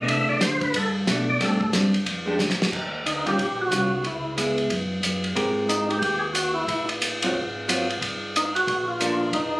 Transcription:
Already playing: E3 A3 D4
0.08 C3 E5, kick, ride
0.29 C3 D5
0.41 D3 C5, kick, snare, hi-hat pedal, ride
0.61 B4, kick, ride
0.74 G2 A4, kick, ride
1.07 B2 E3 A3 D4, kick, snare, hi-hat pedal, ride
1.29 D5
1.40 A2 G3 C4 D4 A4, kick, snare, ride
1.61 kick
1.73 G2 G3 C4 D4, kick, snare, hi-hat pedal, ride
1.94 ride
2.06 F2, kick, ride
2.26 G#3 D4 G4
2.38 D2, snare, hi-hat pedal
2.49 A#1, snare
2.60 G#1, snare
2.72 D#2, kick, crash
3.04 D2 D#4, hi-hat pedal, ride
3.25 D#3 G3 C#4 F4 G4, ride
3.38 A#1, kick, ride
3.61 F#4
3.71 C2 D#3 G3 C#4 F4, hi-hat pedal, ride
4.04 C#2 E4, kick, ride
4.37 G#3 B3 E4, hi-hat pedal, ride
4.58 ride
4.70 F#2, kick, ride
5.03 F#2, hi-hat pedal, ride
5.24 ride
5.35 G#2 G#3 C4 G4 A#4, kick, ride
5.69 D#4, hi-hat pedal, ride
5.89 G4, ride
5.99 D#2 G4, kick, ride
6.19 G#4
6.33 F#4, hi-hat pedal, ride
6.54 E4
6.68 A1, kick, ride
6.89 ride
7.02 hi-hat pedal, ride
7.22 F#3 C4 F4, ride
7.35 G#1, kick
7.68 F#3 C4 F4, hi-hat pedal, ride
7.90 ride
8.01 G1, kick, ride
8.36 D#4, hi-hat pedal, ride
8.55 F#4, ride
8.67 A#1, kick, ride
8.88 F4
8.99 F3 A#3 D4, hi-hat pedal, ride
9.33 F1 D#4, kick, ride

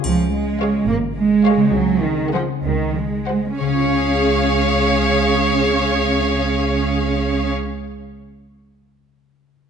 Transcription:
Already playing: C#3 C#4 F4
0.00 F3 G#4, triangle
0.05 C#2
0.32 G#3
0.60 G#4 C#5 F5
0.87 G#1 A#3
1.15 G#3
1.45 G#4 C#5 F5
1.56 C#3
1.61 C4
1.65 F#4
1.70 C#2 F#3 G#4
2.03 D#3
2.33 F3 G#4 C5 F#5
2.64 C#2 D#3
2.95 G#3
3.27 G#4 C5 F#5
3.60 C#2 C#3 C#4 G#4 C#5 F5
3.67 C#4
3.74 F4
3.81 G#4
3.88 F5

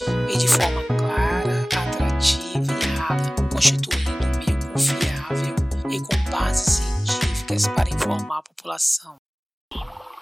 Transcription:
Already playing: B4
0.06 B1 G#3 B3 D#4
0.35 B2
0.48 G#3 B3 D#4
0.62 B1 A#4, clap
0.89 B2 G#3 B3 D#4 G#4
1.17 B1
1.31 B1
1.45 B2
1.72 B1 F#5, clap
1.86 G#3 B3 D#4
2.00 C#2 B3 C#4 E4 G#5
2.27 closed hi-hat
2.41 closed hi-hat
2.55 C#3
2.68 B3 C#4 E4, closed hi-hat
2.82 C#2, clap, closed hi-hat
2.96 closed hi-hat
3.10 C#3 B3 C#4 F#4
3.24 closed hi-hat
3.37 C#2, closed hi-hat
3.51 C#2, closed hi-hat
3.65 C#3
3.79 closed hi-hat
3.92 C#2, clap, closed hi-hat
4.06 B3 C#4 E4, closed hi-hat
4.20 C2 B3 C#4 E4
4.34 closed hi-hat
4.47 C#2 B3 C#4 E4, kick, closed hi-hat
4.61 closed hi-hat
4.75 C#3
4.88 B3 C#4 E4, clap, closed hi-hat
5.02 C#2, kick, clap, closed hi-hat
5.16 closed hi-hat
5.30 C#3 B3 C#4 E4
5.44 closed hi-hat
5.57 C#2, kick, closed hi-hat
5.71 C#2, closed hi-hat
5.85 C#3 B5
5.99 closed hi-hat
6.12 C#2 G#5, kick, clap, closed hi-hat
6.26 B3 C#4 E4, closed hi-hat
6.39 G1 B3 C#4 F#4 D#5
6.54 closed hi-hat
6.67 G#1 B3 F#4 G#4, kick, closed hi-hat, crash
6.81 closed hi-hat
6.95 G#2
7.08 B3 F#4 B4, closed hi-hat
7.22 G#1, kick, clap, closed hi-hat
7.37 closed hi-hat
7.50 G#2
7.63 B3 F#4 B4, closed hi-hat
7.78 G#1, kick, closed hi-hat
7.91 G#1 B3 F#4 B4, closed hi-hat
8.05 G#2
8.19 closed hi-hat

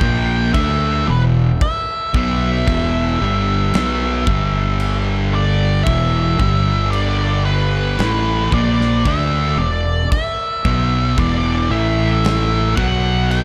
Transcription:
Already playing: G5
0.01 A#1 A#2 F3 A#3, kick
0.54 D2 D3 A3 D4 E5, kick, crash
1.07 E1 E2 B2 B4
1.61 E5, kick, crash
2.14 B1 B2 F#3 B3 E5, kick
2.67 E1 E2 B2 E3, kick, crash
3.21 G1 G2 D3 G3
3.74 B1 B2 F#3 B3, snare, crash
4.26 G1 G2 D3 G3, kick
4.80 crash
5.34 D5
5.83 E1 E2 B2 E3 E5, kick, crash
6.40 G1 G2 D3 G3, kick
6.91 D5, crash
7.45 B4
7.99 A1 A2 E3 A3, snare, crash
8.52 A#1 A#2 F3 A#3 D5, kick
8.81 snare
9.05 D2 D3 A3 D4 E5, kick, crash
9.56 E1 B2 D5
9.61 E2
10.12 E5, kick, crash
10.65 B1 B2 F#3 B3, kick
11.17 E1 E2 B2 E3 D5, kick, crash
11.70 A1 A2 E3 A3 E5
12.24 snare, crash
12.76 B1 B2 F#3 B3 F#5, kick
13.31 G5, crash

